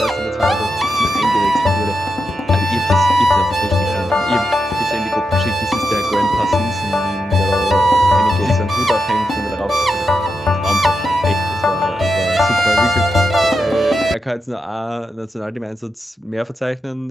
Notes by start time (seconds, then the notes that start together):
Already playing: D2 A2 D3
0.00 D6, tabla tin
0.10 F5
0.16 A2
0.41 A5, tabla na, tabla ge
0.69 D3
0.81 D6, tabla te
0.94 tabla te
1.05 tabla ke
1.15 tabla te
1.20 D3 B5
1.25 tabla te
1.35 tabla te
1.45 tabla ke
1.55 tabla te
1.65 A2 A5, tabla tin, tabla ge
2.07 tabla te
2.18 D3, tabla te
2.29 tabla ke
2.39 tabla te
2.49 A5, tabla tin, tabla ge
2.72 D3
2.90 B5, tabla na, tabla ge
3.10 tabla te
3.25 D2
3.31 tabla na, tabla ge
3.52 A5, tabla te
3.61 tabla ge
3.71 A2 A5, tabla tin, tabla ge
4.12 F5, tabla na
4.26 D3
4.32 tabla na
4.52 A5, tabla na
4.72 A5, tabla ke
4.77 D3
4.91 tabla tin
5.12 tabla na
5.27 D2
5.32 A5, tabla na, tabla ge
5.72 D6, tabla te
5.81 A2, tabla te
5.93 tabla ke
6.04 tabla te
6.13 B5, tabla te
6.23 tabla te
6.29 D3
6.33 tabla ke
6.43 tabla te
6.53 A5, tabla tin, tabla ge
6.82 D3
6.93 tabla na
7.30 D2 A5, tabla tin, tabla ge
7.52 tabla na
7.62 tabla ke
7.71 B5, tabla na, tabla ge
7.80 A2
7.92 tabla te
8.02 tabla ge
8.11 tabla na, tabla ge
8.29 D3 A5, tabla ge
8.50 tabla tin, tabla ge
8.70 D6
8.81 D3
8.90 A5, tabla na
9.08 B5
9.29 D2 A5, tabla te
9.39 tabla te
9.49 tabla ke
9.59 tabla te
9.69 D6, tabla tin
9.81 A2
9.89 A5
10.08 B5, tabla na, tabla ge
10.22 B5
10.26 A5, tabla te
10.33 D3
10.47 tabla na, tabla ge
10.65 D6, tabla ge
10.82 D3 A5, tabla na, tabla ge
11.04 B5, tabla te
11.24 A2 A5, tabla tin, tabla ge
11.64 tabla na
11.73 D3
11.82 tabla na
12.00 E5, tabla tin, tabla ge
12.21 D3
12.37 F5, tabla na, tabla ge
12.58 tabla te
12.71 D2
12.78 tabla na, tabla ge
12.96 tabla ge
13.14 F5, tabla tin, tabla ge
13.20 A2
13.33 E5, tabla na
13.44 tabla ke
13.52 D5, tabla te
13.66 D3
13.72 D5, tabla te
13.91 E5, tabla te
14.02 tabla te
14.11 tabla ke